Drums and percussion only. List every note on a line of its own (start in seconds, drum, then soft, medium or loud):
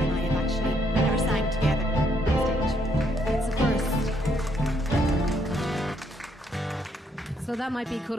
0.31 taiko mid medium
0.96 taiko medium
1.30 taiko mid medium
1.62 taiko mid medium
1.95 taiko mid medium
2.28 taiko loud
2.94 taiko mid medium
3.60 taiko medium
3.93 taiko mid medium
4.26 taiko mid medium
4.59 taiko mid medium
4.92 taiko low loud